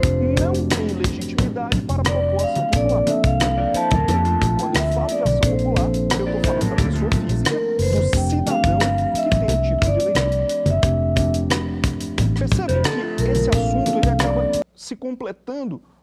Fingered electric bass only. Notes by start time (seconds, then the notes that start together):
0.03 F1
1.39 A1
1.89 F1
2.73 A#1
3.24 C2
3.74 muted fingered electric bass stroke
3.92 D2
4.08 F2
4.42 A#1
4.75 D2
5.25 B1
5.43 A#1
6.78 D2
7.28 A#1
7.79 F#1
8.13 F1
8.64 G1
9.14 muted fingered electric bass stroke
9.32 A1
9.48 C2
9.82 G1
10.15 C2
10.65 F#1
10.83 F1
12.18 A1
12.69 F1
13.19 B1
13.53 A#1
14.03 C2
14.54 muted fingered electric bass stroke